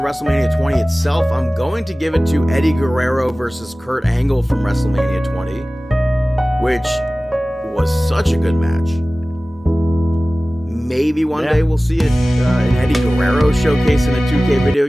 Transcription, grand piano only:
0, 0, Header, 1, 2, 480
1, 0, Start_track
1, 0, Key_signature, 5, "major"
1, 0, Tempo, 937500
1, 388, Time_signature, 4, 2, 24, 8
1, 7547, End_track
2, 0, Start_track
2, 0, Title_t, "Grand piano"
2, 0, Program_c, 0, 0
2, 0, Control_c, 0, 64, 127
2, 0, Note_on_c, 0, 75, 64
2, 0, Note_on_c, 0, 78, 72
2, 121, Note_off_c, 0, 78, 0
2, 133, Note_off_c, 0, 75, 0
2, 133, Note_on_c, 0, 75, 74
2, 372, Note_on_c, 0, 76, 72
2, 388, Note_off_c, 0, 75, 0
2, 393, Control_c, 0, 64, 0
2, 420, Note_off_c, 0, 76, 0
2, 497, Control_c, 0, 64, 127
2, 582, Note_on_c, 0, 75, 51
2, 613, Note_on_c, 0, 73, 74
2, 623, Note_off_c, 0, 75, 0
2, 1092, Note_on_c, 0, 71, 63
2, 1103, Note_on_c, 0, 56, 48
2, 1107, Note_on_c, 0, 59, 43
2, 1108, Note_on_c, 0, 64, 45
2, 1115, Note_off_c, 0, 73, 0
2, 1805, Note_off_c, 0, 56, 0
2, 1807, Note_off_c, 0, 59, 0
2, 1807, Note_off_c, 0, 64, 0
2, 2039, Note_off_c, 0, 71, 0
2, 2307, Note_on_c, 0, 59, 42
2, 2308, Note_on_c, 0, 61, 38
2, 2312, Note_on_c, 0, 63, 46
2, 2312, Note_on_c, 0, 71, 65
2, 2314, Control_c, 0, 64, 0
2, 2397, Control_c, 0, 64, 127
2, 2549, Note_on_c, 0, 73, 82
2, 2557, Note_off_c, 0, 71, 0
2, 3008, Note_off_c, 0, 73, 0
2, 3024, Note_on_c, 0, 75, 74
2, 3267, Note_on_c, 0, 78, 77
2, 3273, Note_off_c, 0, 75, 0
2, 3505, Note_on_c, 0, 75, 74
2, 3515, Note_off_c, 0, 78, 0
2, 3729, Note_off_c, 0, 75, 0
2, 3747, Note_on_c, 0, 73, 66
2, 3983, Note_on_c, 0, 71, 67
2, 3995, Note_off_c, 0, 73, 0
2, 4207, Note_off_c, 0, 59, 0
2, 4208, Note_off_c, 0, 61, 0
2, 4209, Note_off_c, 0, 63, 0
2, 4226, Note_on_c, 0, 56, 41
2, 4228, Note_on_c, 0, 59, 36
2, 4232, Note_on_c, 0, 64, 41
2, 4233, Control_c, 0, 64, 0
2, 4311, Control_c, 0, 64, 127
2, 4935, Note_off_c, 0, 56, 0
2, 4937, Note_off_c, 0, 59, 0
2, 4939, Note_off_c, 0, 64, 0
2, 4943, Note_on_c, 0, 56, 39
2, 4944, Note_on_c, 0, 59, 33
2, 4947, Note_on_c, 0, 64, 43
2, 5165, Note_off_c, 0, 56, 0
2, 5166, Note_off_c, 0, 59, 0
2, 5167, Note_off_c, 0, 64, 0
2, 5645, Note_off_c, 0, 71, 0
2, 6146, Note_on_c, 0, 47, 63
2, 6155, Control_c, 0, 64, 0
2, 6249, Control_c, 0, 64, 127
2, 6382, Note_on_c, 0, 54, 51
2, 6622, Note_on_c, 0, 59, 55
2, 6856, Note_off_c, 0, 54, 0
2, 6864, Note_on_c, 0, 54, 53
2, 7097, Note_off_c, 0, 59, 0
2, 7105, Note_on_c, 0, 59, 56
2, 7337, Note_off_c, 0, 54, 0
2, 7345, Note_on_c, 0, 54, 55
2, 7547, Note_off_c, 0, 47, 0
2, 7547, Note_off_c, 0, 54, 0
2, 7547, Note_off_c, 0, 59, 0
2, 7547, End_track
0, 0, End_of_file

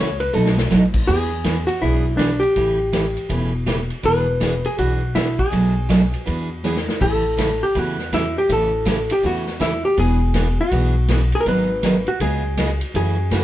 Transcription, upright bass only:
0, 0, Header, 1, 2, 480
1, 0, Start_track
1, 0, Tempo, 370599
1, 1400, Time_signature, 4, 2, 24, 8
1, 17401, End_track
2, 0, Start_track
2, 0, Title_t, "Upright bass"
2, 0, Program_c, 0, 32
2, 0, Note_on_c, 0, 37, 95
2, 426, Note_off_c, 0, 37, 0
2, 446, Note_on_c, 0, 35, 96
2, 908, Note_off_c, 0, 35, 0
2, 925, Note_on_c, 0, 33, 97
2, 1388, Note_off_c, 0, 33, 0
2, 1399, Note_on_c, 0, 40, 96
2, 2166, Note_off_c, 0, 40, 0
2, 2363, Note_on_c, 0, 35, 94
2, 3129, Note_off_c, 0, 35, 0
2, 3316, Note_on_c, 0, 33, 87
2, 4085, Note_off_c, 0, 33, 0
2, 4270, Note_on_c, 0, 28, 86
2, 5042, Note_off_c, 0, 28, 0
2, 5233, Note_on_c, 0, 28, 80
2, 6004, Note_off_c, 0, 28, 0
2, 6197, Note_on_c, 0, 35, 78
2, 6967, Note_off_c, 0, 35, 0
2, 7161, Note_on_c, 0, 35, 86
2, 7930, Note_off_c, 0, 35, 0
2, 8123, Note_on_c, 0, 40, 83
2, 8892, Note_off_c, 0, 40, 0
2, 9084, Note_on_c, 0, 33, 97
2, 9853, Note_off_c, 0, 33, 0
2, 10042, Note_on_c, 0, 40, 84
2, 10811, Note_off_c, 0, 40, 0
2, 11000, Note_on_c, 0, 33, 92
2, 11770, Note_off_c, 0, 33, 0
2, 11961, Note_on_c, 0, 40, 78
2, 12731, Note_off_c, 0, 40, 0
2, 12922, Note_on_c, 0, 28, 89
2, 13691, Note_off_c, 0, 28, 0
2, 13881, Note_on_c, 0, 35, 97
2, 14650, Note_off_c, 0, 35, 0
2, 14837, Note_on_c, 0, 32, 91
2, 15608, Note_off_c, 0, 32, 0
2, 15804, Note_on_c, 0, 37, 91
2, 16571, Note_off_c, 0, 37, 0
2, 16764, Note_on_c, 0, 42, 91
2, 17401, Note_off_c, 0, 42, 0
2, 17401, End_track
0, 0, End_of_file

